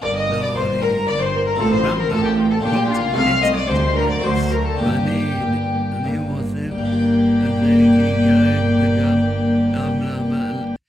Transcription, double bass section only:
X:1
M:3/4
L:1/8
Q:1/4=103
K:Gm
V:1 name="Double bass section" clef=bass
G,,,2 G,,,2 G,,,2 | A,,,2 A,,,2 B,,,2 | C,,2 D,,2 D,,2 | G,,,2 G,,,2 G,,,2 |
G,,,6- | G,,,6 |]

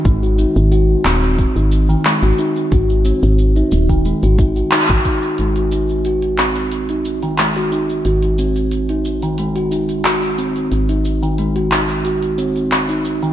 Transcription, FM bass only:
X:1
M:4/4
L:1/16
Q:1/4=90
K:none
V:1 name="FM bass" clef=bass
^G,,,2 z G,,,2 z ^D,,,2 z G,,,2 z2 G,,, z2 | ^G,,,2 z G,,,2 z ^D,,,2 z G,,,2 z2 G,,, z2 | ^G,,,16 | ^G,,,16 |
^G,,,16 |]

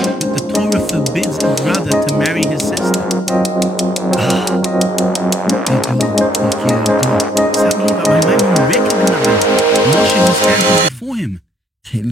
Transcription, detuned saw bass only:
X:1
M:4/4
L:1/8
Q:"Swing 16ths" 1/4=176
K:Bbm
V:1 name="Detuned saw bass" clef=bass
B,,,2 z B,,,2 E,,3 | B,,,2 z B,,,2 F,,,3 | A,,,2 z A,,,2 A,,,3 | A,,,2 z A,,,3 G,,,2 |
B,,,2 z B,,,2 E,,3 | B,,,2 z B,,,2 F,,,3 | A,,,2 z A,,,2 A,,,3 | A,,,2 z A,,,2 z2 C,, |]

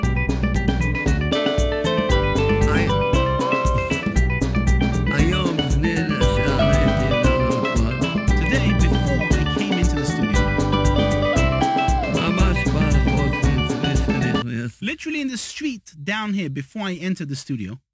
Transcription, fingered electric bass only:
X:1
M:4/4
L:1/8
Q:1/4=116
K:G
V:1 name="Fingered electric bass" clef=bass
B,,, B,,,3 D,, z3 | G,,, G,,,3 C,, z3 | B,,, B,,,3 D,, z3 | G,,, G,,,3 C,, z3 |
B,,, B,,,3 D,, z3 | G,,, G,,,3 C,, z3 | B,,, B,,,3 D,, z3 |]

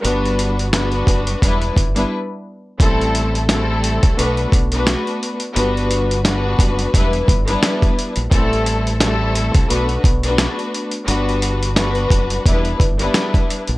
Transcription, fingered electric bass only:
X:1
M:4/4
L:1/16
Q:"Swing 16ths" 1/4=87
K:Ador
V:1 name="Fingered electric bass" clef=bass
G,,,6 F,,,2 E,,,2 G,,,2 z4 | A,,,6- A,,, C,, B,,,2 B,,,3 z3 | G,,,6 F,,,2 E,,,2 G,,,2 z3 _B,,, | A,,,6- A,,, C,, B,,,2 B,,,3 z3 |
G,,,6 F,,,2 E,,,2 G,,,2 z3 _B,,, |]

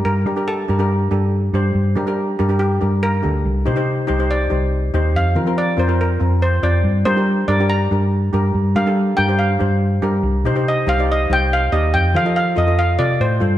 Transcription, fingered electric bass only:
X:1
M:4/4
L:1/8
Q:1/4=141
K:Gm
V:1 name="Fingered electric bass" clef=bass
G,, G,2 G,,2 G,,2 G,, | G,, G,2 G,,2 G,,2 D,, | C,, C,2 C,,2 C,,2 E,, | F,, F,2 F,,2 F,,2 F,, |
G,, G,2 G,,2 G,,2 G,, | G,, G,2 G,,2 G,,2 G,, | C,, C,2 C,,2 C,,2 E,, | F,, F,2 F,,2 C, A,, G,, |]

